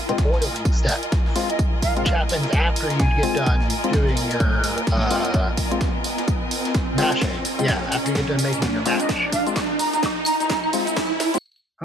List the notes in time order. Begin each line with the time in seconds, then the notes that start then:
Already playing: F4 A#4 D#5 G#5, riser
0.09 G#3 C4 F4, closed hi-hat
0.18 kick, snare, closed hi-hat, tambourine
0.32 snare
0.42 open hi-hat, tambourine
0.56 closed hi-hat
0.65 kick, closed hi-hat, tambourine
0.89 open hi-hat, tambourine
1.03 closed hi-hat
1.12 kick, snare, closed hi-hat, tambourine
1.26 snare
1.36 G#3 C4 F4, snare, open hi-hat, tambourine
1.50 D#5, closed hi-hat
1.59 kick, closed hi-hat, tambourine
1.82 F5, kick, open hi-hat, tambourine
1.96 G#3 C4 F4 F5, closed hi-hat
2.06 F5, kick, snare, closed hi-hat, tambourine
2.29 open hi-hat, tambourine
2.43 snare, closed hi-hat
2.53 kick, closed hi-hat, tambourine
2.76 open hi-hat, tambourine
2.90 snare, closed hi-hat
3.00 G#5, kick, snare, closed hi-hat, tambourine
3.23 G#3 C4 F4, open hi-hat, tambourine
3.37 closed hi-hat
3.46 kick, closed hi-hat, tambourine
3.61 snare
3.70 open hi-hat, tambourine
3.84 G#3 C4 F4, closed hi-hat
3.93 kick, snare, closed hi-hat, tambourine
4.07 snare
4.17 open hi-hat, tambourine
4.31 closed hi-hat
4.40 kick, closed hi-hat, tambourine
4.64 open hi-hat, tambourine
4.78 closed hi-hat
4.87 kick, snare, closed hi-hat, tambourine
5.01 snare
5.11 G#3 C4 F4, snare, open hi-hat, tambourine
5.25 closed hi-hat
5.34 kick, closed hi-hat, tambourine
5.57 kick, open hi-hat, tambourine
5.71 G#3 C4 F4, closed hi-hat
5.81 kick, snare, closed hi-hat, tambourine
6.04 open hi-hat, tambourine
6.18 snare, closed hi-hat
6.28 kick, closed hi-hat, tambourine
6.51 open hi-hat, tambourine
6.65 snare, closed hi-hat
6.75 kick, snare, closed hi-hat, tambourine
6.98 G#3 C4 F4, open hi-hat, tambourine
7.12 closed hi-hat
7.21 kick, snare, closed hi-hat, tambourine, shaker
7.36 snare
7.45 open hi-hat, tambourine, shaker
7.59 G#3 C4 F4, closed hi-hat, shaker
7.68 kick, snare, closed hi-hat, tambourine, shaker
7.82 snare
7.92 open hi-hat, tambourine, shaker
8.06 closed hi-hat, shaker
8.15 kick, snare, closed hi-hat, tambourine, shaker
8.39 open hi-hat, tambourine, shaker
8.53 closed hi-hat, shaker
8.62 kick, snare, closed hi-hat, tambourine, shaker
8.76 snare
8.86 G#3 C4 F4, snare, open hi-hat, tambourine, shaker
9.00 D#5, closed hi-hat, shaker
9.09 kick, snare, closed hi-hat, tambourine, shaker
9.32 F5, kick, open hi-hat, tambourine, shaker
9.47 G#3 C4 F4, closed hi-hat, shaker
9.56 kick, snare, closed hi-hat, tambourine, shaker
9.79 A#5, open hi-hat, tambourine, shaker
9.93 A#5, snare, closed hi-hat, shaker
10.03 kick, snare, closed hi-hat, tambourine, shaker
10.26 A#5, open hi-hat, tambourine, shaker
10.40 A#5, snare, closed hi-hat, shaker
10.50 A#5, kick, snare, closed hi-hat, tambourine, shaker
10.64 A#5
10.73 G#3 C4 F4, open hi-hat, tambourine, shaker
10.87 closed hi-hat, shaker
10.96 kick, snare, closed hi-hat, tambourine, shaker
11.11 snare
11.20 snare, open hi-hat, tambourine, shaker
11.34 G#3 C4 F4, closed hi-hat, shaker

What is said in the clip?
the boiling step, which happens after you'd get done doing your uh, mashing. Yeah, after you get done making your mash. I